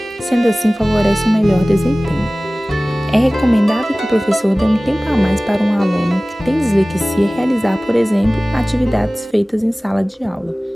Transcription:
Already playing: G4
0.19 F4 A4 C5
0.81 E1 E3 A4
1.43 E1 E3 G#4
2.04 E4 G#4 B4
2.69 D2 D3 F#4 A4
3.31 D4 E4 F#4 A4 C5
3.68 D5
3.83 E5
3.93 D4 F#4 A4
3.99 F#5
4.31 E5
4.56 D2 D3 D4 D5
5.17 D4 F#4 B4
5.78 D4 F#4 B4
6.11 E4
6.40 E2 E3 D4
7.00 D4 E4 G#4
7.62 D4 E4 G#4
8.23 A1 A3 D4
8.85 C4 G4 A4 C5

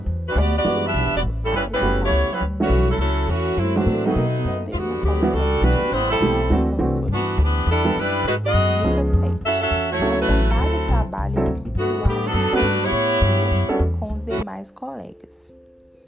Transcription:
0.06 E2
0.28 G3 D4 F#4 B4
0.35 D2 B3 F#4 G4 D5
0.57 B3 F#4 G4 D5
0.65 F#2 E3 G3 B3 D4 F#4
0.87 D4 G4 B4 E5
0.94 B1
1.04 G1
1.14 E1 B3 F#4 G4 D5
1.23 A1
1.44 G3 C#4 E4 A4
1.53 G1 G3 C#4 E4 B4
1.74 G3 C#4 E4 B4
1.81 F#1 A3 B3 C#4 F#4 G4
2.04 B3 E4 G4 C#5
2.10 C#2
2.29 muted upright bass stroke
2.33 G3 C#4 E4 B4
2.41 D2
2.60 E3 A3 C#4 D4 F#4
2.69 B1
2.90 F#3 C#4 E4 A4
2.98 C#2 F#3 C#4 E4 A4
3.27 E2 E3 A3 C#4 F#4
3.57 F#2 F#3 A3 C4 E4
3.76 E3 F#3 A3 C4 D4 F#4
3.86 A2
4.05 D#3 F#3 A3 B3 D#4 F#4
4.16 B2
4.45 F#2
4.72 E2 F4
4.77 D3 G3 B3 F#4
5.03 D2 D3 F#3 B3 G4
5.22 E3 G3 B3 D4 F#4
5.33 C#2 G3 D4 F#4 A4
5.61 B1 E3 G3 B3 D4 F#4 B4
5.81 muted upright bass stroke
5.91 A1 G3 B3 E4 C5
6.10 G3 C4 E4 A4
6.21 B1 E3 A3 B3 C4 G4
6.50 D2 E3 A3 C4 D4 F#4
6.79 C2 E3 A3 C4 D4 F#4
7.08 G2
7.13 E3 B3 D4 F#4
7.37 D2
7.43 E3 B3 D4 G4
7.66 E2 G3
7.70 D4 E4 A4
7.85 E3 G3 B3 D4 G4
7.96 F#2 G3 D4 E4 B4
8.24 G#2 G#3 D#4 F#4 B4
8.45 B3 F#4 G#4 D#5
8.54 F#2
8.83 C#2 F3 G#3 B3 C#4 G#4
9.13 F2
9.41 F#2
9.46 C#4 F#4 A4 E5
9.61 C#4 F#4 A4 E5
9.71 E2
9.91 A3 E4 F#4 C#5
10.00 C#2 F#3 A3 C#4 E4 A4
10.21 A3 E4 F#4 B4
10.29 A1
10.50 F#3 C4 E4 A4
10.59 D2
10.88 B1
11.07 muted upright bass stroke
11.18 C2
11.36 F#3 C4 D4 E4 A4
11.46 D2
11.56 C2
11.65 A1
11.75 G2 D3 A3 B3 F#4
12.05 A2 D3 A3 B3 G4
12.26 F#3 B3 D4 A4
12.34 F#2
12.53 G3 A3 B3 C#4 D4 F#4 A4 B4, muted upright bass stroke
12.62 G2
12.84 B3 E4 G4 C#5
12.92 A2
13.22 G2
13.51 F#2
13.68 G3 B3 C#4 F#4 A4, muted upright bass stroke
13.79 E2
14.10 D2
14.30 E3 A3 C#4 F#4
14.38 C#2

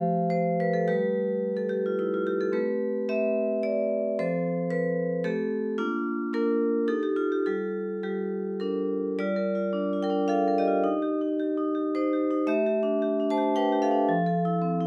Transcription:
Already playing: F3 A3 G4 C5 F5
0.30 C5
0.60 B4
0.74 A4
0.88 G3 A3 G4 B4
1.57 A4
1.69 G4
1.86 F4
1.99 E4
2.14 F4
2.27 G4
2.41 A4
2.52 A3 C4 G4 B4
3.09 A3 C4 G4 E5
3.63 D5
4.19 F3 C4 A4 C5
4.71 B4
5.24 A3 C4 G4 A4
5.78 A#3 D4 F4
6.33 A#3 D4 F4 A#4
6.88 D#4 G4 A4
7.03 G4
7.16 F4
7.32 G4
7.46 G3 F4 A4
8.03 G3 F4 G4 A4
8.60 D4 A#4
9.19 G3 F4 D5
9.36 A#4
9.55 F4
9.73 D4
9.93 F4
10.03 A#4 G5
10.10 D4
10.28 F4 A4 F5
10.48 A#4
10.58 G4 D#5
10.68 F4
10.84 D#4
11.02 G4
11.21 D#4
11.40 G4
11.58 D#4
11.75 G4
11.95 D#4 C5
12.13 G4
12.31 D#4
12.47 A3 G4 E5
12.66 G4
12.83 D4
13.02 G4
13.20 D4
13.30 C5 A5
13.38 G4
13.55 D4 B4 G5
13.72 G4
13.82 A4 F5
13.91 D4
14.09 F3
14.26 A4
14.45 E4
14.62 C4
14.81 E4

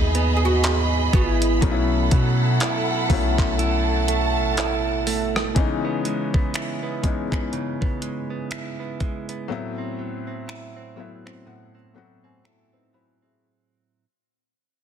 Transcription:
Already playing: D#2 G#2 E3 F#3 G#3 B3 D#4 F#4 G#4 D#5 B5
0.15 B3, closed hi-hat
0.37 G#4
0.45 F#4
0.64 clap, closed hi-hat
1.13 G#1 B3 E4, kick, closed hi-hat
1.42 closed hi-hat
1.61 B1 B2 F#3 A3 B3 C#4 D#4 A4 F#5, kick, closed hi-hat
1.71 E4
2.11 B2 F#3, kick, closed hi-hat
2.60 E4, clap, closed hi-hat
3.09 B1 F#3 A3 B3 C#4 E4, kick, open hi-hat
3.38 kick, clap
3.59 E4 A5, closed hi-hat
4.08 A3, closed hi-hat
4.37 A1
4.57 E4, clap, closed hi-hat
5.07 A3, open hi-hat
5.36 cross-stick
5.55 C#3 E3 G#3 B3 C#4 D#4, kick, closed hi-hat
5.85 B3
6.05 G#3, closed hi-hat
6.34 B3, kick
6.54 E4, finger snap, closed hi-hat
6.83 B3
7.02 E3 G#3 B3 C#4 D#4, kick, closed hi-hat
7.31 E3 G#3 B3 C#4 D#4, finger snap, kick
7.53 C#3, closed hi-hat
7.81 B3, kick
8.02 G#3, closed hi-hat
8.30 B3
8.51 E4, finger snap, closed hi-hat
8.80 B3
9.00 G#3, kick, closed hi-hat
9.29 B3, closed hi-hat
9.48 A2 F#3 A3 B3 C4 E4
9.78 C4
9.99 F#3
10.27 C4
10.48 E4, finger snap
10.76 C4
10.96 F#3 A3 B3 C4 E4 E5
11.26 C4, finger snap
11.46 A2 F#5
11.75 C4
11.94 F#3 A3 B3 C4 F#4 F#5
12.24 C4 G#5
12.45 C4 E4 A4 A5, finger snap
12.73 C4 D#4 B4
12.94 F#3 E4 C5 B5
13.22 C4 G#4 E5

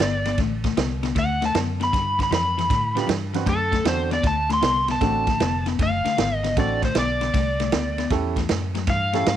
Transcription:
Already playing: D5
0.00 G1 D3 B3, snare, ride
0.25 D3 B3, snare, ride
0.38 A1 D3 A3, kick, snare, ride
0.64 D3 A3, kick, snare, ride
0.77 C2 D3 B3, snare, ride
1.03 D3 B3, snare, ride
1.15 D2 D3 A3 F#5, kick, snare, ride
1.42 D3 A3 A5, snare, ride
1.54 F#2 D3 B3, snare, ride
1.80 D3 B3 B5, snare, ride
1.93 G2 D3, kick, snare, ride
2.18 G2 D3, kick, snare, ride
2.23 B5
2.31 F2 G2 E3 B5, snare, ride
2.57 G2 E3, snare, ride
2.70 G2 A2 D3, kick, snare, ride
2.95 G2 D3 B3 D4 F4 G4, snare, ride
3.07 G2 E3, snare, ride
3.34 G2 E3 C4 D4 F#4 B4, snare, ride
3.46 F#2 D3 A3 A4, kick, snare, ride
3.72 D3 A3, kick, snare, ride
3.85 E2 D3 B3 C4 D4 F#4 A4 C5, snare, ride
4.11 D3 B3 D5, snare, ride
4.23 D2 D3 A3 A5, kick, snare, ride
4.49 D3 A3 C6, snare, ride
4.61 C2 D3 B3, snare, ride
4.88 D3 B3 A5, snare, ride
5.01 A1 D3 A3 C4 D4 F#4 A4, kick, snare, ride
5.27 D3 A3, kick, snare, ride
5.40 F1 D3 B3, snare, ride
5.66 D3 B3, snare, ride
5.79 F#1 D3 A3 F5, kick, snare, ride
6.05 D3 A3, snare, ride
6.17 G#1 D3 B3, snare, ride
6.36 D#5
6.43 D3 B3, snare, ride
6.57 A1 D3 A3 C4 D4 F#4 A4 D5, kick, snare, ride
6.82 D3 A3 C5, kick, snare, ride
6.95 B1 D3 B3 D5, snare, ride
7.21 D3 B3, snare, ride
7.34 C2 D3 A3, kick, snare, ride
7.60 D3 A3, snare, ride
7.72 D2 D3 B3, snare, ride
7.98 D3 B3, snare, ride
8.10 E2 A2 E3 C#4 E4 G4 A4, kick, snare, ride
8.36 A2 E3, kick, snare, ride
8.49 F#2 A2 F#3, snare, ride
8.75 A2 F#3, snare, ride
8.87 G2 A2 E3 F5, kick, snare, ride
9.13 A2 E3 C#4 E4 G4 A4, snare, ride
9.26 G#2 A2 F#3, snare, ride

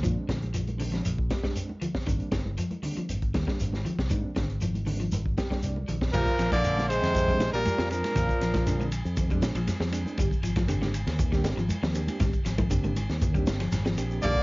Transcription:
0.02 A#2 F3 G#3 C4 D4, kick, closed hi-hat, low conga, shekere
0.29 A#1 D3, kick, snare, closed hi-hat, high conga, shekere
0.42 closed hi-hat, high conga
0.54 F3, closed hi-hat, shekere
0.68 closed hi-hat, high conga
0.78 D3 G#3 C4 D4, open hi-hat, low conga, shekere
0.92 F3, snare, closed hi-hat
1.05 A#1, closed hi-hat, shekere
1.18 kick
1.30 G3, kick, snare, closed hi-hat, high conga, shekere
1.43 G3 G#3 C4 D4, kick, snare, closed hi-hat
1.56 closed hi-hat, shekere
1.69 high conga
1.81 F3, closed hi-hat, low conga, shekere
1.95 kick, snare
2.06 G#1 D#3 G3 A#3 C4 D4, kick, closed hi-hat, shekere
2.20 closed hi-hat
2.32 G1 D3, kick, snare, closed hi-hat, high conga, shekere
2.45 high conga
2.58 F3, closed hi-hat, shekere
2.71 closed hi-hat, high conga
2.83 D3 G3 A#3 C4 D4, open hi-hat, low conga, shekere
2.97 F3, muted fingered electric bass stroke, closed hi-hat
3.09 G#1, closed hi-hat, shekere
3.22 kick, closed hi-hat
3.34 D#2 G3, kick, snare, closed hi-hat, high conga, low conga, shekere
3.46 G3 A#3 C4 D4, kick, snare
3.60 G#1, closed hi-hat, shekere
3.73 snare, high conga
3.85 F3, closed hi-hat, low conga, shekere
3.98 C2, kick, snare
4.09 G#2 D#3 G3 A#3 C4 D4, kick, closed hi-hat, shekere
4.36 G#1 D3, kick, snare, closed hi-hat, high conga, shekere
4.50 closed hi-hat
4.61 F3, closed hi-hat, high conga, shekere
4.74 closed hi-hat, high conga
4.85 D3 G3 A#3 C4 D4, open hi-hat, low conga, shekere
5.00 F3, closed hi-hat
5.11 G#1, closed hi-hat, high conga, shekere
5.26 kick
5.38 G3 G5, kick, snare, closed hi-hat, high conga, shekere
5.50 G3 A#3 C4 D4, kick, snare, closed hi-hat
5.62 C2 D5, closed hi-hat, shekere
5.76 high conga
5.88 A#1 F3, closed hi-hat, low conga, shekere
6.01 kick, snare
6.12 A#1 A#2 F3 G3 A#4, kick, crash, high conga, low conga, shekere
6.27 kick, shekere
6.39 A#1 F3, snare, ride bell, shekere
6.51 D3 F3 A#3 D5, kick, ride bell, high conga, shekere
6.63 D3 G#3 C4 D4, ride bell, high conga, shekere
6.77 D3, snare, high conga, shekere
6.89 C3 G#3 C5, ride bell, shekere
7.02 F2, snare, ride bell, low conga, shekere
7.15 kick, ride bell, high conga, low conga, shekere
7.27 G3 G#3 C4 D4, kick, shekere
7.40 A#1, snare, ride bell, high conga, shekere
7.53 A#1 A#2 F3 G3 A#4, shekere
7.65 ride bell, high conga, shekere
7.78 F2 F3, snare, shekere
7.90 A#2 F3 G#3 C4 D4 A#4, ride bell, shekere
8.04 snare, ride bell, high conga, shekere
8.15 A#1, muted clean electric guitar stroke, kick, snare, ride bell, high conga, low conga, shekere
8.29 kick, shekere
8.41 A#1 F3, snare, ride bell, shekere
8.54 F3, kick, snare, ride bell, high conga, shekere
8.65 D3 G#3 C4 D4, ride bell, shekere
8.79 D3, high conga, shekere
8.92 ride bell, shekere
9.05 F2, shekere
9.17 kick, ride bell, high conga, low conga, shekere
9.29 G3 G#3 C4 D4, kick, shekere
9.42 A#1, snare, ride bell, high conga, shekere
9.55 A#1 F3, ride bell, shekere
9.68 snare, ride bell, high conga, shekere
9.80 F2 F3, snare, shekere
9.91 G#3 C4 D4, ride bell, shekere
10.06 high conga, shekere
10.18 G#1 G3, kick, ride bell, high conga, low conga, shekere
10.31 kick, shekere
10.43 G#1 F3, ride bell, shekere
10.56 F3, kick, snare, ride bell, high conga, shekere
10.67 D3 A#3 C4 D4 G4, ride bell, high conga, shekere
10.82 D3, snare, high conga, shekere
10.94 ride bell, shekere
11.07 D#2, snare, ride bell, low conga, shekere
11.19 kick, ride bell, high conga, low conga, shekere
11.31 G3 A#3 C4 D4 G4, kick, snare, shekere
11.44 G#1, snare, ride bell, high conga, shekere
11.57 G#1 F3, shekere
11.69 ride bell, high conga, shekere
11.83 D#2 F3, snare, shekere
11.94 A#3 C4 D4 G4, ride bell, shekere
12.07 ride bell, high conga, shekere
12.20 G#1 G3, kick, snare, ride bell, high conga, low conga, shekere
12.33 kick, shekere
12.45 G#1 F3, snare, ride bell, shekere
12.58 F3, kick, ride bell, high conga, shekere
12.69 D3 A#3 C4 D4 G4, kick, ride bell, high conga, shekere
12.84 D3, high conga, shekere
12.96 ride bell, high conga, shekere
13.10 D#2, snare, shekere
13.22 kick, ride bell, high conga, low conga, shekere
13.33 G3 A#3 C4 D4 G4, kick, shekere
13.47 G1, snare, ride bell, high conga, shekere
13.60 F3, snare, ride bell, shekere
13.72 G#1, snare, ride bell, high conga, shekere
13.85 F3, snare, shekere
13.96 A#1 A#3 C4 D4 G4, ride bell, shekere
14.11 shekere
14.21 A#1 D3 G3 A#3 D5, kick, snare, ride bell, high conga, low conga, shekere
14.36 kick, shekere

